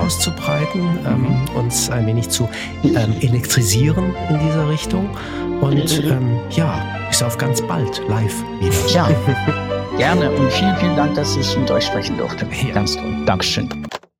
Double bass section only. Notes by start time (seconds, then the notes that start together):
Already playing: F1
0.41 F1
0.83 D2
1.26 A#1
1.69 C2
2.14 F1
2.60 F1
3.06 F1
3.50 F1
3.71 A1
3.93 C2
4.15 F2
4.37 D2
4.58 C2
4.80 A1
5.01 G1
5.23 F1
6.09 G1
7.34 A#1
8.62 G1
9.90 F#1
11.18 G1
12.07 E1
12.52 D2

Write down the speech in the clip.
auszubreiten, ähm, mhm. uns ein wenig zu ähm, elektrisieren in dieser Richtung. Und mhm. ähm, ja, bis auf ganz bald live wieder. Ja. Gerne und vielen, vielen Dank, dass ich mit euch sprechen durfte. Ja. Ganz toll. Dankeschön.